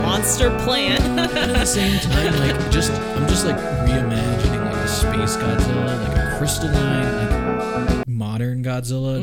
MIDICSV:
0, 0, Header, 1, 9, 480
1, 0, Start_track
1, 0, Key_signature, 3, "minor"
1, 0, Tempo, 573614
1, 357, Time_signature, 4, 2, 24, 8
1, 6721, End_track
2, 0, Start_track
2, 0, Title_t, "Tonewheel organ"
2, 0, Program_c, 0, 16
2, 0, Note_on_c, 0, 71, 79
2, 0, Note_on_c, 0, 78, 63
2, 0, Note_on_c, 0, 81, 67
2, 0, Note_on_c, 0, 86, 84
2, 322, Note_off_c, 0, 81, 0
2, 373, Note_on_c, 0, 81, 66
2, 2234, Note_off_c, 0, 71, 0
2, 2234, Note_off_c, 0, 86, 0
2, 2243, Note_off_c, 0, 78, 0
2, 2264, Note_off_c, 0, 81, 0
2, 2269, Note_on_c, 0, 76, 66
2, 2269, Note_on_c, 0, 80, 72
2, 2270, Note_on_c, 0, 78, 58
2, 2277, Note_on_c, 0, 88, 79
2, 4177, Note_off_c, 0, 88, 0
2, 4207, Note_on_c, 0, 90, 80
2, 6081, Note_off_c, 0, 80, 0
2, 6099, Note_on_c, 0, 86, 84
2, 6102, Note_on_c, 0, 71, 70
2, 6104, Note_off_c, 0, 90, 0
2, 6721, Note_off_c, 0, 71, 0
2, 6721, Note_off_c, 0, 76, 0
2, 6721, Note_off_c, 0, 78, 0
2, 6721, Note_off_c, 0, 86, 0
2, 6721, End_track
3, 0, Start_track
3, 0, Title_t, "Horn section"
3, 0, Program_c, 1, 61
3, 0, Note_on_c, 1, 59, 71
3, 0, Note_on_c, 1, 74, 79
3, 0, Note_on_c, 1, 81, 73
3, 2000, Note_off_c, 1, 59, 0
3, 2000, Note_off_c, 1, 74, 0
3, 2000, Note_off_c, 1, 81, 0
3, 3230, Note_on_c, 1, 57, 79
3, 3231, Note_on_c, 1, 68, 88
3, 3232, Note_on_c, 1, 73, 87
3, 5841, Note_off_c, 1, 57, 0
3, 5842, Note_off_c, 1, 68, 0
3, 5842, Note_off_c, 1, 73, 0
3, 6721, End_track
4, 0, Start_track
4, 0, Title_t, "Clean electric guitar"
4, 0, Program_c, 2, 27
4, 0, Note_on_c, 2, 69, 59
4, 9, Note_on_c, 2, 66, 47
4, 13, Note_on_c, 2, 62, 53
4, 94, Note_off_c, 2, 69, 0
4, 100, Note_off_c, 2, 62, 0
4, 100, Note_off_c, 2, 66, 0
4, 110, Note_on_c, 2, 62, 86
4, 117, Note_on_c, 2, 66, 74
4, 123, Note_on_c, 2, 69, 89
4, 237, Note_off_c, 2, 69, 0
4, 245, Note_off_c, 2, 66, 0
4, 256, Note_off_c, 2, 62, 0
4, 347, Note_on_c, 2, 62, 70
4, 355, Note_on_c, 2, 66, 90
4, 360, Note_on_c, 2, 69, 81
4, 472, Note_off_c, 2, 69, 0
4, 482, Note_off_c, 2, 66, 0
4, 494, Note_off_c, 2, 62, 0
4, 729, Note_on_c, 2, 69, 66
4, 737, Note_on_c, 2, 66, 65
4, 742, Note_on_c, 2, 62, 55
4, 819, Note_off_c, 2, 69, 0
4, 823, Note_off_c, 2, 66, 0
4, 826, Note_off_c, 2, 62, 0
4, 1072, Note_on_c, 2, 62, 81
4, 1078, Note_on_c, 2, 66, 88
4, 1084, Note_on_c, 2, 69, 79
4, 1204, Note_off_c, 2, 69, 0
4, 1213, Note_off_c, 2, 66, 0
4, 1217, Note_off_c, 2, 62, 0
4, 1318, Note_on_c, 2, 62, 71
4, 1324, Note_on_c, 2, 66, 82
4, 1331, Note_on_c, 2, 69, 88
4, 1445, Note_off_c, 2, 69, 0
4, 1453, Note_off_c, 2, 66, 0
4, 1459, Note_off_c, 2, 62, 0
4, 1686, Note_on_c, 2, 69, 60
4, 1692, Note_on_c, 2, 66, 57
4, 1699, Note_on_c, 2, 62, 55
4, 1777, Note_off_c, 2, 69, 0
4, 1780, Note_off_c, 2, 66, 0
4, 1784, Note_off_c, 2, 62, 0
4, 1930, Note_on_c, 2, 69, 67
4, 1939, Note_on_c, 2, 66, 60
4, 1945, Note_on_c, 2, 62, 51
4, 2019, Note_off_c, 2, 69, 0
4, 2023, Note_off_c, 2, 66, 0
4, 2026, Note_off_c, 2, 62, 0
4, 2039, Note_on_c, 2, 62, 83
4, 2045, Note_on_c, 2, 66, 94
4, 2052, Note_on_c, 2, 69, 86
4, 2163, Note_off_c, 2, 69, 0
4, 2172, Note_off_c, 2, 66, 0
4, 2180, Note_off_c, 2, 62, 0
4, 2280, Note_on_c, 2, 57, 75
4, 2284, Note_on_c, 2, 64, 75
4, 2295, Note_on_c, 2, 68, 82
4, 2404, Note_off_c, 2, 68, 0
4, 2415, Note_off_c, 2, 64, 0
4, 2420, Note_off_c, 2, 57, 0
4, 2646, Note_on_c, 2, 68, 67
4, 2653, Note_on_c, 2, 64, 63
4, 2660, Note_on_c, 2, 57, 54
4, 2737, Note_off_c, 2, 68, 0
4, 2741, Note_off_c, 2, 64, 0
4, 2744, Note_off_c, 2, 57, 0
4, 2988, Note_on_c, 2, 57, 69
4, 2997, Note_on_c, 2, 64, 87
4, 3003, Note_on_c, 2, 68, 92
4, 3119, Note_off_c, 2, 68, 0
4, 3129, Note_off_c, 2, 64, 0
4, 3134, Note_off_c, 2, 57, 0
4, 3235, Note_on_c, 2, 57, 83
4, 3246, Note_on_c, 2, 64, 82
4, 3251, Note_on_c, 2, 68, 83
4, 3357, Note_off_c, 2, 68, 0
4, 3367, Note_off_c, 2, 64, 0
4, 3378, Note_off_c, 2, 57, 0
4, 3614, Note_on_c, 2, 68, 67
4, 3621, Note_on_c, 2, 64, 53
4, 3627, Note_on_c, 2, 57, 55
4, 3701, Note_off_c, 2, 68, 0
4, 3704, Note_off_c, 2, 57, 0
4, 3704, Note_off_c, 2, 64, 0
4, 3846, Note_on_c, 2, 68, 70
4, 3854, Note_on_c, 2, 64, 52
4, 3859, Note_on_c, 2, 57, 51
4, 3937, Note_off_c, 2, 68, 0
4, 3941, Note_off_c, 2, 64, 0
4, 3944, Note_off_c, 2, 57, 0
4, 3954, Note_on_c, 2, 57, 87
4, 3962, Note_on_c, 2, 64, 85
4, 3965, Note_on_c, 2, 68, 103
4, 4075, Note_off_c, 2, 68, 0
4, 4083, Note_off_c, 2, 64, 0
4, 4098, Note_off_c, 2, 57, 0
4, 4195, Note_on_c, 2, 57, 91
4, 4201, Note_on_c, 2, 64, 81
4, 4208, Note_on_c, 2, 68, 90
4, 4318, Note_off_c, 2, 68, 0
4, 4328, Note_off_c, 2, 64, 0
4, 4338, Note_off_c, 2, 57, 0
4, 4565, Note_on_c, 2, 68, 66
4, 4570, Note_on_c, 2, 64, 64
4, 4577, Note_on_c, 2, 57, 60
4, 4657, Note_off_c, 2, 68, 0
4, 4660, Note_off_c, 2, 64, 0
4, 4663, Note_off_c, 2, 57, 0
4, 4915, Note_on_c, 2, 57, 79
4, 4921, Note_on_c, 2, 64, 86
4, 4931, Note_on_c, 2, 68, 90
4, 5043, Note_off_c, 2, 68, 0
4, 5050, Note_off_c, 2, 64, 0
4, 5058, Note_off_c, 2, 57, 0
4, 5150, Note_on_c, 2, 57, 96
4, 5160, Note_on_c, 2, 64, 84
4, 5166, Note_on_c, 2, 68, 103
4, 5284, Note_off_c, 2, 68, 0
4, 5293, Note_off_c, 2, 64, 0
4, 5296, Note_off_c, 2, 57, 0
4, 5531, Note_on_c, 2, 68, 67
4, 5538, Note_on_c, 2, 64, 58
4, 5545, Note_on_c, 2, 57, 48
4, 5620, Note_off_c, 2, 68, 0
4, 5624, Note_off_c, 2, 57, 0
4, 5624, Note_off_c, 2, 64, 0
4, 5766, Note_on_c, 2, 68, 61
4, 5772, Note_on_c, 2, 64, 49
4, 5779, Note_on_c, 2, 57, 42
4, 5858, Note_off_c, 2, 68, 0
4, 5861, Note_off_c, 2, 57, 0
4, 5861, Note_off_c, 2, 64, 0
4, 5871, Note_on_c, 2, 57, 81
4, 5879, Note_on_c, 2, 64, 96
4, 5884, Note_on_c, 2, 68, 100
4, 5999, Note_off_c, 2, 68, 0
4, 6012, Note_off_c, 2, 64, 0
4, 6017, Note_off_c, 2, 57, 0
4, 6112, Note_on_c, 2, 62, 86
4, 6118, Note_on_c, 2, 66, 89
4, 6126, Note_on_c, 2, 69, 96
4, 6235, Note_off_c, 2, 69, 0
4, 6242, Note_off_c, 2, 66, 0
4, 6257, Note_off_c, 2, 62, 0
4, 6474, Note_on_c, 2, 69, 76
4, 6478, Note_on_c, 2, 66, 61
4, 6487, Note_on_c, 2, 62, 59
4, 6572, Note_off_c, 2, 69, 0
4, 6575, Note_off_c, 2, 66, 0
4, 6579, Note_off_c, 2, 62, 0
4, 6721, End_track
5, 0, Start_track
5, 0, Title_t, "Grand piano"
5, 0, Program_c, 3, 0
5, 2404, Note_on_c, 3, 54, 80
5, 2409, Note_on_c, 3, 57, 72
5, 2410, Note_on_c, 3, 64, 67
5, 2412, Control_c, 3, 64, 127
5, 2416, Note_on_c, 3, 68, 88
5, 2725, Note_off_c, 3, 54, 0
5, 2727, Note_off_c, 3, 57, 0
5, 2728, Note_off_c, 3, 64, 0
5, 2730, Note_off_c, 3, 68, 0
5, 2891, Note_on_c, 3, 54, 75
5, 2896, Note_on_c, 3, 57, 71
5, 2898, Note_on_c, 3, 64, 67
5, 2903, Note_on_c, 3, 68, 91
5, 3208, Note_off_c, 3, 54, 0
5, 3211, Note_off_c, 3, 57, 0
5, 3212, Note_off_c, 3, 64, 0
5, 3214, Note_off_c, 3, 68, 0
5, 3368, Note_on_c, 3, 54, 79
5, 3371, Note_on_c, 3, 57, 75
5, 3371, Note_on_c, 3, 64, 69
5, 3377, Note_on_c, 3, 68, 85
5, 3686, Note_off_c, 3, 54, 0
5, 3688, Note_off_c, 3, 57, 0
5, 3688, Note_off_c, 3, 64, 0
5, 3691, Note_off_c, 3, 68, 0
5, 3843, Note_on_c, 3, 54, 85
5, 3849, Note_on_c, 3, 57, 87
5, 3853, Note_on_c, 3, 64, 81
5, 3858, Note_on_c, 3, 68, 99
5, 4164, Note_off_c, 3, 54, 0
5, 4168, Note_off_c, 3, 57, 0
5, 4169, Note_off_c, 3, 64, 0
5, 4172, Note_off_c, 3, 68, 0
5, 4322, Note_on_c, 3, 54, 80
5, 4324, Note_on_c, 3, 57, 66
5, 4331, Note_on_c, 3, 64, 72
5, 4334, Note_on_c, 3, 68, 93
5, 4644, Note_off_c, 3, 54, 0
5, 4645, Note_off_c, 3, 57, 0
5, 4649, Note_off_c, 3, 64, 0
5, 4650, Note_off_c, 3, 68, 0
5, 4797, Note_on_c, 3, 54, 72
5, 4800, Note_on_c, 3, 57, 75
5, 4804, Note_on_c, 3, 64, 70
5, 4810, Note_on_c, 3, 68, 86
5, 5122, Note_off_c, 3, 54, 0
5, 5123, Note_off_c, 3, 57, 0
5, 5125, Note_off_c, 3, 64, 0
5, 5128, Note_off_c, 3, 68, 0
5, 5278, Note_on_c, 3, 54, 79
5, 5282, Note_on_c, 3, 57, 75
5, 5284, Note_on_c, 3, 64, 74
5, 5292, Note_on_c, 3, 68, 83
5, 5603, Note_off_c, 3, 54, 0
5, 5604, Note_off_c, 3, 57, 0
5, 5606, Note_off_c, 3, 64, 0
5, 5610, Note_off_c, 3, 68, 0
5, 5761, Note_on_c, 3, 54, 88
5, 5769, Note_on_c, 3, 56, 87
5, 5772, Note_on_c, 3, 64, 79
5, 5773, Note_on_c, 3, 68, 96
5, 6085, Note_off_c, 3, 54, 0
5, 6088, Note_off_c, 3, 56, 0
5, 6090, Note_off_c, 3, 64, 0
5, 6090, Note_off_c, 3, 68, 0
5, 6127, Control_c, 3, 64, 0
5, 6246, Note_on_c, 3, 54, 85
5, 6250, Note_on_c, 3, 59, 78
5, 6250, Note_on_c, 3, 62, 72
5, 6256, Control_c, 3, 64, 127
5, 6257, Note_on_c, 3, 69, 100
5, 6567, Note_off_c, 3, 54, 0
5, 6569, Note_off_c, 3, 59, 0
5, 6569, Note_off_c, 3, 62, 0
5, 6573, Note_off_c, 3, 69, 0
5, 6721, End_track
6, 0, Start_track
6, 0, Title_t, "Alto saxophone"
6, 0, Program_c, 4, 65
6, 0, Note_on_c, 4, 56, 93
6, 361, Note_off_c, 4, 56, 0
6, 368, Note_on_c, 4, 57, 108
6, 604, Note_on_c, 4, 61, 104
6, 617, Note_off_c, 4, 57, 0
6, 844, Note_on_c, 4, 59, 110
6, 857, Note_off_c, 4, 61, 0
6, 1072, Note_off_c, 4, 59, 0
6, 1077, Note_on_c, 4, 59, 91
6, 1538, Note_off_c, 4, 59, 0
6, 1802, Note_on_c, 4, 56, 109
6, 2245, Note_off_c, 4, 56, 0
6, 2277, Note_on_c, 4, 57, 113
6, 2753, Note_on_c, 4, 56, 116
6, 2765, Note_off_c, 4, 57, 0
6, 2990, Note_on_c, 4, 52, 94
6, 3002, Note_off_c, 4, 56, 0
6, 3470, Note_on_c, 4, 54, 94
6, 3483, Note_off_c, 4, 52, 0
6, 3717, Note_on_c, 4, 56, 97
6, 3730, Note_off_c, 4, 54, 0
6, 3954, Note_off_c, 4, 56, 0
6, 3959, Note_on_c, 4, 56, 99
6, 4200, Note_on_c, 4, 57, 114
6, 4212, Note_off_c, 4, 56, 0
6, 4680, Note_on_c, 4, 56, 101
6, 4693, Note_off_c, 4, 57, 0
6, 4918, Note_on_c, 4, 52, 82
6, 4930, Note_off_c, 4, 56, 0
6, 5412, Note_off_c, 4, 52, 0
6, 5638, Note_on_c, 4, 56, 106
6, 6113, Note_on_c, 4, 57, 115
6, 6125, Note_off_c, 4, 56, 0
6, 6586, Note_on_c, 4, 56, 110
6, 6598, Note_off_c, 4, 57, 0
6, 6721, Note_off_c, 4, 56, 0
6, 6721, End_track
7, 0, Start_track
7, 0, Title_t, "Fretless electric bass"
7, 0, Program_c, 5, 35
7, 115, Note_on_c, 5, 34, 93
7, 318, Note_off_c, 5, 34, 0
7, 357, Note_on_c, 5, 35, 113
7, 558, Note_off_c, 5, 35, 0
7, 732, Note_on_c, 5, 47, 110
7, 820, Note_off_c, 5, 47, 0
7, 836, Note_on_c, 5, 47, 81
7, 1038, Note_off_c, 5, 47, 0
7, 1210, Note_on_c, 5, 42, 77
7, 1299, Note_off_c, 5, 42, 0
7, 1449, Note_on_c, 5, 35, 78
7, 1550, Note_off_c, 5, 35, 0
7, 1555, Note_on_c, 5, 37, 104
7, 1668, Note_off_c, 5, 37, 0
7, 1690, Note_on_c, 5, 35, 87
7, 1779, Note_off_c, 5, 35, 0
7, 1930, Note_on_c, 5, 35, 99
7, 2019, Note_off_c, 5, 35, 0
7, 2033, Note_on_c, 5, 37, 86
7, 2147, Note_off_c, 5, 37, 0
7, 2170, Note_on_c, 5, 29, 80
7, 2272, Note_off_c, 5, 29, 0
7, 2277, Note_on_c, 5, 30, 110
7, 2478, Note_off_c, 5, 30, 0
7, 2645, Note_on_c, 5, 42, 87
7, 2736, Note_off_c, 5, 42, 0
7, 2755, Note_on_c, 5, 42, 96
7, 2957, Note_off_c, 5, 42, 0
7, 3126, Note_on_c, 5, 37, 89
7, 3329, Note_off_c, 5, 37, 0
7, 3474, Note_on_c, 5, 30, 96
7, 3676, Note_off_c, 5, 30, 0
7, 3720, Note_on_c, 5, 33, 107
7, 3920, Note_off_c, 5, 33, 0
7, 3956, Note_on_c, 5, 29, 101
7, 4158, Note_off_c, 5, 29, 0
7, 4200, Note_on_c, 5, 30, 107
7, 4400, Note_off_c, 5, 30, 0
7, 4570, Note_on_c, 5, 42, 101
7, 4659, Note_off_c, 5, 42, 0
7, 4678, Note_on_c, 5, 42, 98
7, 4879, Note_off_c, 5, 42, 0
7, 5053, Note_on_c, 5, 37, 88
7, 5254, Note_off_c, 5, 37, 0
7, 5397, Note_on_c, 5, 30, 87
7, 5599, Note_off_c, 5, 30, 0
7, 5636, Note_on_c, 5, 33, 101
7, 5839, Note_off_c, 5, 33, 0
7, 5876, Note_on_c, 5, 34, 84
7, 6079, Note_off_c, 5, 34, 0
7, 6120, Note_on_c, 5, 35, 112
7, 6321, Note_off_c, 5, 35, 0
7, 6493, Note_on_c, 5, 47, 89
7, 6582, Note_off_c, 5, 47, 0
7, 6602, Note_on_c, 5, 47, 96
7, 6721, Note_off_c, 5, 47, 0
7, 6721, End_track
8, 0, Start_track
8, 0, Title_t, "Muted clean electric guitar strokes"
8, 247, Note_on_c, 9, 29, 55
8, 331, Note_off_c, 9, 29, 0
8, 482, Note_on_c, 9, 29, 46
8, 565, Note_off_c, 9, 29, 0
8, 591, Note_on_c, 9, 29, 37
8, 675, Note_off_c, 9, 29, 0
8, 1215, Note_on_c, 9, 29, 52
8, 1298, Note_off_c, 9, 29, 0
8, 1455, Note_on_c, 9, 29, 52
8, 1538, Note_off_c, 9, 29, 0
8, 1558, Note_on_c, 9, 29, 45
8, 1641, Note_off_c, 9, 29, 0
8, 1798, Note_on_c, 9, 29, 50
8, 1882, Note_off_c, 9, 29, 0
8, 2173, Note_on_c, 9, 29, 54
8, 2257, Note_off_c, 9, 29, 0
8, 2414, Note_on_c, 9, 29, 38
8, 2498, Note_off_c, 9, 29, 0
8, 2525, Note_on_c, 9, 29, 34
8, 2608, Note_off_c, 9, 29, 0
8, 3129, Note_on_c, 9, 29, 43
8, 3213, Note_off_c, 9, 29, 0
8, 3367, Note_on_c, 9, 29, 33
8, 3451, Note_off_c, 9, 29, 0
8, 3475, Note_on_c, 9, 29, 56
8, 3558, Note_off_c, 9, 29, 0
8, 3714, Note_on_c, 9, 29, 45
8, 3797, Note_off_c, 9, 29, 0
8, 4085, Note_on_c, 9, 29, 43
8, 4169, Note_off_c, 9, 29, 0
8, 4328, Note_on_c, 9, 29, 46
8, 4412, Note_off_c, 9, 29, 0
8, 4438, Note_on_c, 9, 29, 43
8, 4522, Note_off_c, 9, 29, 0
8, 5053, Note_on_c, 9, 29, 47
8, 5137, Note_off_c, 9, 29, 0
8, 5294, Note_on_c, 9, 29, 44
8, 5377, Note_off_c, 9, 29, 0
8, 5402, Note_on_c, 9, 29, 42
8, 5486, Note_off_c, 9, 29, 0
8, 5634, Note_on_c, 9, 29, 38
8, 5718, Note_off_c, 9, 29, 0
8, 6009, Note_on_c, 9, 29, 49
8, 6093, Note_off_c, 9, 29, 0
8, 6246, Note_on_c, 9, 29, 50
8, 6329, Note_off_c, 9, 29, 0
8, 6347, Note_on_c, 9, 29, 40
8, 6431, Note_off_c, 9, 29, 0
8, 6721, End_track
9, 0, Start_track
9, 0, Title_t, "Drums"
9, 113, Note_on_c, 9, 46, 66
9, 124, Note_on_c, 9, 54, 52
9, 197, Note_off_c, 9, 46, 0
9, 208, Note_off_c, 9, 54, 0
9, 253, Note_on_c, 9, 54, 35
9, 337, Note_off_c, 9, 54, 0
9, 350, Note_on_c, 9, 42, 59
9, 353, Note_on_c, 9, 36, 118
9, 355, Note_on_c, 9, 54, 56
9, 433, Note_off_c, 9, 42, 0
9, 437, Note_off_c, 9, 36, 0
9, 439, Note_off_c, 9, 54, 0
9, 595, Note_on_c, 9, 46, 68
9, 595, Note_on_c, 9, 54, 56
9, 678, Note_off_c, 9, 46, 0
9, 679, Note_off_c, 9, 54, 0
9, 828, Note_on_c, 9, 38, 127
9, 830, Note_on_c, 9, 42, 72
9, 832, Note_on_c, 9, 36, 114
9, 840, Note_on_c, 9, 54, 82
9, 912, Note_off_c, 9, 38, 0
9, 914, Note_off_c, 9, 42, 0
9, 916, Note_off_c, 9, 36, 0
9, 924, Note_off_c, 9, 54, 0
9, 1067, Note_on_c, 9, 46, 67
9, 1075, Note_on_c, 9, 54, 66
9, 1151, Note_off_c, 9, 46, 0
9, 1159, Note_off_c, 9, 54, 0
9, 1306, Note_on_c, 9, 42, 64
9, 1313, Note_on_c, 9, 36, 105
9, 1318, Note_on_c, 9, 54, 60
9, 1390, Note_off_c, 9, 42, 0
9, 1397, Note_off_c, 9, 36, 0
9, 1401, Note_off_c, 9, 54, 0
9, 1452, Note_on_c, 9, 54, 34
9, 1535, Note_off_c, 9, 54, 0
9, 1550, Note_on_c, 9, 46, 65
9, 1556, Note_on_c, 9, 54, 51
9, 1634, Note_off_c, 9, 46, 0
9, 1640, Note_off_c, 9, 54, 0
9, 1692, Note_on_c, 9, 54, 41
9, 1775, Note_off_c, 9, 54, 0
9, 1792, Note_on_c, 9, 38, 61
9, 1795, Note_on_c, 9, 36, 102
9, 1800, Note_on_c, 9, 54, 96
9, 1876, Note_off_c, 9, 38, 0
9, 1878, Note_off_c, 9, 36, 0
9, 1884, Note_off_c, 9, 54, 0
9, 1932, Note_on_c, 9, 38, 72
9, 2015, Note_off_c, 9, 38, 0
9, 2036, Note_on_c, 9, 38, 80
9, 2050, Note_on_c, 9, 54, 51
9, 2119, Note_off_c, 9, 38, 0
9, 2134, Note_off_c, 9, 54, 0
9, 2169, Note_on_c, 9, 38, 103
9, 2177, Note_on_c, 9, 54, 35
9, 2253, Note_off_c, 9, 38, 0
9, 2260, Note_off_c, 9, 54, 0
9, 2269, Note_on_c, 9, 49, 81
9, 2273, Note_on_c, 9, 36, 110
9, 2283, Note_on_c, 9, 54, 55
9, 2353, Note_off_c, 9, 49, 0
9, 2357, Note_off_c, 9, 36, 0
9, 2367, Note_off_c, 9, 54, 0
9, 2518, Note_on_c, 9, 54, 51
9, 2519, Note_on_c, 9, 46, 58
9, 2602, Note_off_c, 9, 54, 0
9, 2603, Note_off_c, 9, 46, 0
9, 2751, Note_on_c, 9, 38, 122
9, 2753, Note_on_c, 9, 42, 64
9, 2754, Note_on_c, 9, 36, 103
9, 2764, Note_on_c, 9, 54, 83
9, 2835, Note_off_c, 9, 38, 0
9, 2837, Note_off_c, 9, 42, 0
9, 2838, Note_off_c, 9, 36, 0
9, 2848, Note_off_c, 9, 54, 0
9, 2989, Note_on_c, 9, 46, 58
9, 2994, Note_on_c, 9, 54, 57
9, 3073, Note_off_c, 9, 46, 0
9, 3078, Note_off_c, 9, 54, 0
9, 3234, Note_on_c, 9, 42, 65
9, 3237, Note_on_c, 9, 36, 107
9, 3242, Note_on_c, 9, 54, 59
9, 3318, Note_off_c, 9, 42, 0
9, 3321, Note_off_c, 9, 36, 0
9, 3326, Note_off_c, 9, 54, 0
9, 3476, Note_on_c, 9, 46, 70
9, 3479, Note_on_c, 9, 54, 62
9, 3559, Note_off_c, 9, 46, 0
9, 3563, Note_off_c, 9, 54, 0
9, 3615, Note_on_c, 9, 54, 41
9, 3698, Note_off_c, 9, 54, 0
9, 3717, Note_on_c, 9, 36, 111
9, 3718, Note_on_c, 9, 42, 67
9, 3719, Note_on_c, 9, 38, 121
9, 3719, Note_on_c, 9, 54, 82
9, 3801, Note_off_c, 9, 36, 0
9, 3801, Note_off_c, 9, 42, 0
9, 3803, Note_off_c, 9, 38, 0
9, 3803, Note_off_c, 9, 54, 0
9, 3957, Note_on_c, 9, 46, 69
9, 3974, Note_on_c, 9, 54, 51
9, 4040, Note_off_c, 9, 46, 0
9, 4057, Note_off_c, 9, 54, 0
9, 4197, Note_on_c, 9, 36, 109
9, 4200, Note_on_c, 9, 42, 72
9, 4208, Note_on_c, 9, 54, 60
9, 4281, Note_off_c, 9, 36, 0
9, 4284, Note_off_c, 9, 42, 0
9, 4291, Note_off_c, 9, 54, 0
9, 4439, Note_on_c, 9, 54, 50
9, 4444, Note_on_c, 9, 46, 62
9, 4523, Note_off_c, 9, 54, 0
9, 4528, Note_off_c, 9, 46, 0
9, 4676, Note_on_c, 9, 38, 119
9, 4677, Note_on_c, 9, 36, 111
9, 4679, Note_on_c, 9, 42, 70
9, 4685, Note_on_c, 9, 54, 85
9, 4760, Note_off_c, 9, 36, 0
9, 4760, Note_off_c, 9, 38, 0
9, 4762, Note_off_c, 9, 42, 0
9, 4769, Note_off_c, 9, 54, 0
9, 4917, Note_on_c, 9, 46, 69
9, 4918, Note_on_c, 9, 54, 65
9, 5001, Note_off_c, 9, 46, 0
9, 5002, Note_off_c, 9, 54, 0
9, 5058, Note_on_c, 9, 54, 44
9, 5142, Note_off_c, 9, 54, 0
9, 5157, Note_on_c, 9, 36, 122
9, 5157, Note_on_c, 9, 42, 64
9, 5164, Note_on_c, 9, 54, 64
9, 5240, Note_off_c, 9, 42, 0
9, 5241, Note_off_c, 9, 36, 0
9, 5248, Note_off_c, 9, 54, 0
9, 5295, Note_on_c, 9, 54, 33
9, 5379, Note_off_c, 9, 54, 0
9, 5397, Note_on_c, 9, 46, 72
9, 5403, Note_on_c, 9, 54, 57
9, 5481, Note_off_c, 9, 46, 0
9, 5487, Note_off_c, 9, 54, 0
9, 5534, Note_on_c, 9, 54, 36
9, 5618, Note_off_c, 9, 54, 0
9, 5636, Note_on_c, 9, 36, 101
9, 5640, Note_on_c, 9, 42, 72
9, 5640, Note_on_c, 9, 54, 92
9, 5641, Note_on_c, 9, 38, 117
9, 5719, Note_off_c, 9, 36, 0
9, 5724, Note_off_c, 9, 42, 0
9, 5724, Note_off_c, 9, 54, 0
9, 5725, Note_off_c, 9, 38, 0
9, 5878, Note_on_c, 9, 46, 72
9, 5886, Note_on_c, 9, 54, 50
9, 5962, Note_off_c, 9, 46, 0
9, 5969, Note_off_c, 9, 54, 0
9, 6013, Note_on_c, 9, 54, 37
9, 6097, Note_off_c, 9, 54, 0
9, 6116, Note_on_c, 9, 36, 110
9, 6119, Note_on_c, 9, 42, 66
9, 6119, Note_on_c, 9, 54, 57
9, 6200, Note_off_c, 9, 36, 0
9, 6202, Note_off_c, 9, 42, 0
9, 6203, Note_off_c, 9, 54, 0
9, 6354, Note_on_c, 9, 54, 53
9, 6368, Note_on_c, 9, 46, 63
9, 6438, Note_off_c, 9, 54, 0
9, 6451, Note_off_c, 9, 46, 0
9, 6597, Note_on_c, 9, 36, 102
9, 6602, Note_on_c, 9, 38, 127
9, 6603, Note_on_c, 9, 54, 92
9, 6604, Note_on_c, 9, 42, 72
9, 6681, Note_off_c, 9, 36, 0
9, 6685, Note_off_c, 9, 38, 0
9, 6687, Note_off_c, 9, 54, 0
9, 6688, Note_off_c, 9, 42, 0
9, 6721, End_track
0, 0, End_of_file